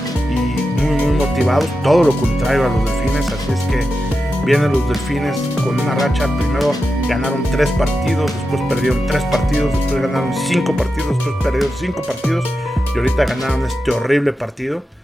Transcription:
Already playing: D3 F#3 B3 D4 F#4 B4 D5 E5
0.06 cross-stick
0.15 B1 D4 A#4 D5, closed hi-hat
0.36 B3 B4, closed hi-hat
0.56 F#3 A#4, closed hi-hat
0.78 F#1 A#2 C#3 A#4 E5, closed hi-hat
0.98 F#3 B4, closed hi-hat
1.10 F#1
1.20 C#5 F#5, closed hi-hat
1.31 F#2
1.40 F#2 C#4 A#4, closed hi-hat
1.61 A#4, snare, clap, closed hi-hat
1.82 C#4 G5
1.93 A#1 B4
2.03 A#3, closed hi-hat
2.10 closed hi-hat
2.17 closed hi-hat
2.24 F#1 F#3 C#5, closed hi-hat
2.44 C#3 A#4 F#5, closed hi-hat
2.65 F#3 B4
2.76 F#1
2.86 C#5 E5, closed hi-hat
3.07 F#1 C#4 B4, closed hi-hat, open hi-hat
3.14 closed hi-hat
3.21 closed hi-hat
3.28 snare, clap
3.39 cross-stick
3.49 F#2 C#4 A#4 F#5, closed hi-hat
3.60 closed hi-hat
3.69 F#1 A#3 B4, closed hi-hat
3.81 closed hi-hat
3.90 F#3 A#4, open hi-hat
4.11 B1 D3 B3 F#4 A#4 E5, closed hi-hat
4.32 F#3 B4, closed hi-hat
4.43 B2
4.53 D5 F#5, closed hi-hat
4.64 F#2
4.73 B1 D4 B4, closed hi-hat
4.95 snare, clap, closed hi-hat
5.15 D2 D4 G5
5.26 C#5
5.36 B3, closed hi-hat
5.43 closed hi-hat
5.50 closed hi-hat
5.57 B2 F#3 D5, closed hi-hat
5.78 D3 A#4 F#5, closed hi-hat
5.98 F#3 B4, cross-stick
6.10 B1
6.20 D5 E5, closed hi-hat
6.40 B1 D4 B4, closed hi-hat
6.61 snare, clap, closed hi-hat
6.72 cross-stick
6.82 B1 D4 A#4 D5, closed hi-hat
7.03 B3 B4, closed hi-hat
7.23 F#3 A#4, closed hi-hat
7.44 F#1 A#2 C#3 A#4 E5, closed hi-hat
7.65 F#3 B4, closed hi-hat
7.76 F#1
7.86 C#5 F#5, closed hi-hat
7.97 F#2
8.07 F#2 C#4 A#4, closed hi-hat
8.28 A#4, snare, clap, closed hi-hat
8.49 C#4 G5
8.60 A#1 B4
8.70 A#3, closed hi-hat
8.77 closed hi-hat
8.83 closed hi-hat
8.90 F#1 F#3 C#5, closed hi-hat
9.11 C#3 A#4 F#5, closed hi-hat
9.32 F#3 B4, cross-stick
9.43 F#1
9.53 C#5 E5, closed hi-hat
9.74 F#1 C#4 B4, closed hi-hat
9.81 closed hi-hat
9.88 closed hi-hat
10.15 C#4 A#4 F#5
10.35 A#3 B4
10.57 F#3 A#4
10.78 B1 A#4, closed hi-hat
10.99 B4, closed hi-hat
11.10 B2
11.20 D5, closed hi-hat
11.31 F#2
11.40 B1 B4, closed hi-hat
11.61 B4, snare, clap, closed hi-hat
11.82 D2
11.93 C#5
12.03 closed hi-hat
12.10 closed hi-hat
12.17 closed hi-hat
12.24 B2 D5, closed hi-hat
12.45 A#4, closed hi-hat
12.65 B4
12.76 B1
12.86 D5, closed hi-hat
13.06 B1 B4, closed hi-hat
13.28 snare, clap, closed hi-hat
13.39 cross-stick
13.48 B1 A#4, closed hi-hat
13.70 B4, closed hi-hat
13.90 A#4, closed hi-hat

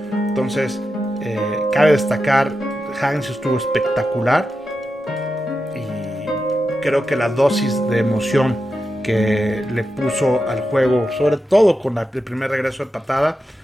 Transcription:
Already playing: G#3 D#4 G#4 C5
0.11 G#3 A#4
0.53 C4
0.94 G#3
1.36 D#4 C5
1.78 G#3
2.20 G#4
2.60 C#4 C#5
3.02 F4
3.44 C#4 C5
3.84 G#4 F5
4.26 C#4
4.67 C#5
5.07 D#3 A#4
5.47 C#4
5.88 D#3
6.27 D#4 C5
6.68 D#3 C#5
7.08 F#4 C#5
7.48 G#3 C5
7.89 C4
8.32 G#3
8.72 D#4
9.14 G#3
9.56 G#4
9.98 C#4 C#5
10.07 D#5
10.14 C#5
10.41 F4
10.82 C#4 D#5
11.25 G#4

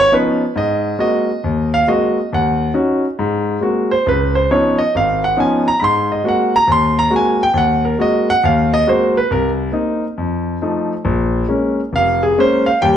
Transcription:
0.00 C#5
0.12 F3 B3 C#4 D#4 B4
0.56 G#2 D#5
0.99 G#3 A#3 C4 F#4 D#5
1.44 D#2
1.74 F5
1.88 G#3 A#3 C4 F#4 D#5
2.33 D#2 F#5
2.74 C#4 D#4 F#4
3.19 G#2
3.61 G#3 A#3 C4 F#4
3.91 C5
4.06 C#2 B4
4.35 C5
4.50 F3 B3 C#4 D#4 C#5
4.78 D#5
4.95 G#1 F5
5.24 F#5
5.37 F3 B3 C#4 D#4 G#5
5.68 A#5
5.80 G#2 B5
5.84 C6
6.12 D#5
6.24 G#3 A#3 C4 F#4
6.28 F#5
6.56 A#5
6.68 D#2
6.72 C6
6.99 A#5
7.10 G#3 A#3 C4 F#4
7.16 G#5
7.43 G5
7.54 D#2 F#5
7.85 A#4
7.99 G#3 A#3 C4 F#4 D#5
8.30 F#5
8.44 D#2 F5
8.74 D#5
8.87 G#3 A#3 C4 F#4 C5
9.17 B4
9.31 C2 A#4
9.72 A#3 C4 D#4
10.18 F2
10.62 F3 A3 D#4
11.05 A#1
11.49 G#3 A#3 C#4
11.93 F1 F5
12.23 G#4
12.38 G#3 A#3 C#4 C5
12.66 F5
12.82 D#2 G3 G5

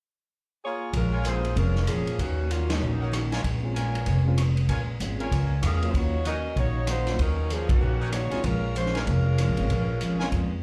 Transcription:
0.65 A#3 F4 G#4 C#5
0.93 A#1 A#2 F3 G#3 C#4 F4 A#4, kick, ride
1.12 F4 A#4 C#5 G#5
1.24 A#2 F3 G#3 A#3 C#4 F4 G#4 C5, hi-hat pedal, ride
1.45 ride
1.56 F1 A#2 F3 G#3 C4 C#4 F4 A#4, kick, ride
1.75 snare
1.86 A#2 F3 G#3 A#3 C#4 G#4, cross-stick, hi-hat pedal, ride
2.07 ride
2.19 D#2 D#3 A#3 C#4 F#4, kick, ride
2.51 D#3 F#3 A#3 C#4 F4 F#4, hi-hat pedal, ride
2.70 F#3 A#3 C#4 D#4, snare, ride
2.81 A#1 D#3 A#3 C#4 F#4
3.01 D#4 A#4 C#5 F#5
3.12 D#3 A#3 C#4 F#4, cross-stick, hi-hat pedal, ride
3.32 F4 A#4 C#5 G#5, snare, ride
3.44 A#1 A#2 G#3 C#4 F4, kick, ride
3.63 G#3 C4 C#4 F4
3.74 A#2 G#3 C#4 F4 A#4 C#5 G#5, hi-hat pedal, ride
3.78 F4
3.95 ride
4.06 F1 A#2 G#3, kick, ride
4.10 C#4 F4
4.26 G#3 C4 C#4 F4
4.37 A#2 G#3 C#4 F4, cross-stick, hi-hat pedal, ride
4.57 ride
4.69 A#1 A#2 G#3 C#4 F4 A#4 C#5 G#5, kick, ride
5.00 G#1 A#2 G#3 C#4 F4, hi-hat pedal, ride
5.18 G#3 C4 C#4 F4 A#4 C#5 G#5, ride
5.32 C#2 A#2 G#3 C#4 F4, kick, ride
5.62 E2 A#2 G#3 C#4 F4 G#4 A#4 F5, cross-stick, hi-hat pedal, ride
5.82 F#3 A#3 C#4 F4, ride
5.91 D#2 D#3 C5, kick, ride
5.95 A#3 C#4 D#4 F#4 C#5
6.24 D#3 A#3 C#4 D#4 F#4 A#4 C#5 D#5 F#5, hi-hat pedal, ride
6.56 A#1 D#3 A#3 C#4 D#4 F#4 C#5, kick, ride
6.87 D#3 A#3 C#4 D#4 F#4 C5, cross-stick, hi-hat pedal, ride
7.06 F#3 A#3 C#4 F4, snare, ride
7.19 D#2 D#3 F#3 A#3 C#4 D#4 F#4 A#4, kick, ride
7.50 D#3 F3 A#3 C#4 F#4 G#4, hi-hat pedal, ride
7.69 D#3 A#3 C#4 F#4, kick, ride
7.81 A#1 D#3 A#3 C#4 F#4
8.00 D#4 A#4 C#5 F#5
8.12 D#3 A#3 C#4 D#4 F#4 C#5, cross-stick, hi-hat pedal, ride
8.31 G#3 C4 C#4 F4 A#4 C#5 G#5, muted upright bass stroke, ride
8.43 A#1 A#2 F3 G#3 C#4 F4 A#4, kick, ride
8.75 A#2 F3 G#3 C#4 F4 C5, hi-hat pedal, ride
8.86 snare
8.94 G#3 C#4 F4 A#4 C#5 G#5, snare, ride
9.07 F1 A#2 F3 G#3 C#4, kick, ride
9.38 A#2 F3 G#3 C#4, cross-stick, hi-hat pedal, ride
9.48 A#1
9.57 G#1 G#3 C4 C#4 F4, ride
9.69 A#1 A#2 F3 G#3 C#4, kick, ride
10.01 G#1 A#2 F3 G#3 C#4, hi-hat pedal, ride
10.20 G#3 C4 C#4 F4 A#4 C#5 G#5, snare
10.32 F2 A#2 F3 G#3 C#4, kick, ride

